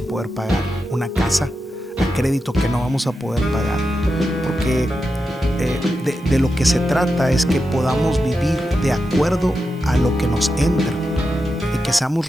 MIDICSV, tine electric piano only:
0, 0, Header, 1, 2, 480
1, 0, Start_track
1, 0, Tempo, 821918
1, 48, Time_signature, 4, 2, 24, 8
1, 7003, End_track
2, 0, Start_track
2, 0, Title_t, "Tine electric piano"
2, 0, Program_c, 0, 4
2, 0, Control_c, 0, 64, 127
2, 0, Note_on_c, 0, 59, 61
2, 0, Note_on_c, 0, 66, 53
2, 0, Note_on_c, 0, 69, 85
2, 42, Note_on_c, 0, 65, 57
2, 46, Note_on_c, 0, 56, 50
2, 48, Note_off_c, 0, 66, 0
2, 48, Note_on_c, 0, 66, 88
2, 50, Note_on_c, 0, 58, 61
2, 56, Control_c, 0, 64, 0
2, 59, Note_off_c, 0, 59, 0
2, 61, Note_off_c, 0, 69, 0
2, 153, Control_c, 0, 64, 127
2, 287, Note_on_c, 0, 70, 96
2, 295, Note_off_c, 0, 66, 0
2, 526, Note_on_c, 0, 68, 90
2, 535, Note_off_c, 0, 70, 0
2, 764, Note_on_c, 0, 66, 76
2, 774, Note_off_c, 0, 68, 0
2, 989, Note_off_c, 0, 66, 0
2, 1009, Note_on_c, 0, 70, 74
2, 1462, Note_off_c, 0, 65, 0
2, 1464, Note_off_c, 0, 56, 0
2, 1466, Note_off_c, 0, 58, 0
2, 1466, Note_off_c, 0, 70, 0
2, 1487, Note_on_c, 0, 49, 56
2, 1490, Note_on_c, 0, 56, 50
2, 1495, Control_c, 0, 64, 0
2, 1495, Note_on_c, 0, 59, 58
2, 1594, Control_c, 0, 64, 127
2, 1944, Note_off_c, 0, 49, 0
2, 1946, Note_off_c, 0, 56, 0
2, 1948, Note_off_c, 0, 59, 0
2, 1964, Note_on_c, 0, 52, 98
2, 1968, Note_on_c, 0, 56, 85
2, 1973, Note_on_c, 0, 61, 87
2, 1975, Note_on_c, 0, 63, 85
2, 1976, Control_c, 0, 64, 0
2, 1978, Note_on_c, 0, 68, 107
2, 2083, Control_c, 0, 64, 127
2, 2278, Note_off_c, 0, 52, 0
2, 2280, Note_off_c, 0, 56, 0
2, 2283, Note_off_c, 0, 61, 0
2, 2284, Note_off_c, 0, 63, 0
2, 2285, Note_off_c, 0, 68, 0
2, 2354, Note_on_c, 0, 51, 63
2, 2359, Note_on_c, 0, 56, 71
2, 2360, Note_on_c, 0, 61, 72
2, 2364, Note_on_c, 0, 63, 73
2, 2370, Note_on_c, 0, 67, 90
2, 2385, Note_off_c, 0, 51, 0
2, 2392, Note_on_c, 0, 52, 82
2, 2928, Note_off_c, 0, 56, 0
2, 2929, Note_off_c, 0, 61, 0
2, 2931, Note_off_c, 0, 63, 0
2, 2933, Note_off_c, 0, 67, 0
2, 2934, Control_c, 0, 64, 0
2, 2945, Note_off_c, 0, 52, 0
2, 3025, Control_c, 0, 64, 127
2, 3165, Note_on_c, 0, 60, 72
2, 3168, Note_on_c, 0, 53, 66
2, 3170, Note_on_c, 0, 58, 69
2, 3176, Note_on_c, 0, 63, 68
2, 3179, Note_on_c, 0, 68, 75
2, 3585, Note_off_c, 0, 60, 0
2, 3586, Note_off_c, 0, 53, 0
2, 3587, Note_off_c, 0, 58, 0
2, 3590, Note_off_c, 0, 63, 0
2, 3592, Note_off_c, 0, 68, 0
2, 3640, Note_on_c, 0, 48, 87
2, 3644, Note_on_c, 0, 53, 74
2, 3648, Note_on_c, 0, 58, 80
2, 3651, Note_on_c, 0, 63, 74
2, 3653, Note_on_c, 0, 65, 96
2, 3853, Note_off_c, 0, 48, 0
2, 3855, Note_off_c, 0, 53, 0
2, 3857, Note_off_c, 0, 58, 0
2, 3859, Note_off_c, 0, 63, 0
2, 3860, Note_off_c, 0, 65, 0
2, 3878, Note_on_c, 0, 48, 99
2, 3882, Note_on_c, 0, 53, 92
2, 3885, Note_on_c, 0, 58, 93
2, 3887, Note_on_c, 0, 63, 86
2, 3891, Note_on_c, 0, 67, 113
2, 3895, Control_c, 0, 64, 0
2, 4008, Control_c, 0, 64, 127
2, 4195, Note_off_c, 0, 48, 0
2, 4197, Note_off_c, 0, 53, 0
2, 4199, Note_off_c, 0, 58, 0
2, 4200, Note_off_c, 0, 63, 0
2, 4202, Note_off_c, 0, 67, 0
2, 4271, Note_on_c, 0, 48, 81
2, 4273, Note_on_c, 0, 53, 74
2, 4278, Note_on_c, 0, 58, 73
2, 4281, Note_on_c, 0, 63, 75
2, 4284, Note_on_c, 0, 70, 85
2, 4360, Note_on_c, 0, 49, 89
2, 4363, Note_on_c, 0, 54, 77
2, 4364, Note_off_c, 0, 48, 0
2, 4365, Note_off_c, 0, 53, 0
2, 4366, Note_on_c, 0, 59, 78
2, 4368, Note_off_c, 0, 58, 0
2, 4369, Note_off_c, 0, 63, 0
2, 4370, Note_off_c, 0, 70, 0
2, 4372, Note_on_c, 0, 64, 77
2, 4375, Control_c, 0, 64, 0
2, 4375, Note_on_c, 0, 68, 92
2, 4463, Control_c, 0, 64, 127
2, 4782, Note_off_c, 0, 49, 0
2, 4784, Note_off_c, 0, 54, 0
2, 4785, Note_off_c, 0, 59, 0
2, 4788, Note_off_c, 0, 64, 0
2, 4790, Note_off_c, 0, 68, 0
2, 4855, Control_c, 0, 64, 0
2, 4949, Control_c, 0, 64, 127
2, 5084, Note_on_c, 0, 48, 71
2, 5088, Note_on_c, 0, 53, 66
2, 5092, Note_on_c, 0, 58, 69
2, 5094, Note_on_c, 0, 63, 71
2, 5097, Note_on_c, 0, 68, 81
2, 5326, Note_off_c, 0, 48, 0
2, 5328, Note_off_c, 0, 53, 0
2, 5330, Note_off_c, 0, 58, 0
2, 5331, Note_off_c, 0, 63, 0
2, 5333, Note_off_c, 0, 68, 0
2, 5336, Control_c, 0, 64, 0
2, 5420, Control_c, 0, 64, 127
2, 5566, Note_on_c, 0, 48, 73
2, 5571, Note_on_c, 0, 53, 69
2, 5574, Note_on_c, 0, 58, 67
2, 5577, Note_on_c, 0, 63, 72
2, 5580, Note_on_c, 0, 68, 75
2, 5776, Note_off_c, 0, 48, 0
2, 5779, Note_off_c, 0, 53, 0
2, 5780, Note_off_c, 0, 58, 0
2, 5782, Note_off_c, 0, 63, 0
2, 5783, Note_off_c, 0, 68, 0
2, 5800, Note_on_c, 0, 52, 120
2, 5805, Note_on_c, 0, 56, 117
2, 5808, Note_on_c, 0, 61, 110
2, 5812, Note_on_c, 0, 63, 113
2, 5816, Note_on_c, 0, 68, 127
2, 5817, Control_c, 0, 64, 0
2, 5902, Control_c, 0, 64, 127
2, 6116, Note_off_c, 0, 52, 0
2, 6119, Note_off_c, 0, 56, 0
2, 6120, Note_off_c, 0, 61, 0
2, 6123, Note_off_c, 0, 63, 0
2, 6124, Note_off_c, 0, 68, 0
2, 6192, Note_on_c, 0, 51, 62
2, 6194, Note_on_c, 0, 56, 70
2, 6200, Note_on_c, 0, 61, 78
2, 6201, Note_on_c, 0, 63, 77
2, 6207, Note_on_c, 0, 68, 87
2, 6224, Note_off_c, 0, 51, 0
2, 6230, Note_on_c, 0, 52, 79
2, 6765, Note_off_c, 0, 56, 0
2, 6768, Note_off_c, 0, 61, 0
2, 6769, Note_off_c, 0, 63, 0
2, 6772, Note_off_c, 0, 68, 0
2, 6776, Control_c, 0, 64, 0
2, 6784, Note_off_c, 0, 52, 0
2, 6870, Control_c, 0, 64, 127
2, 7003, End_track
0, 0, End_of_file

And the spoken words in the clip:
poder pagar, una casa a crédito que no vamos a poder pagar, porque eh, de, de lo que se trata es que podamos vivir de acuerdo a lo que nos entra y que seamos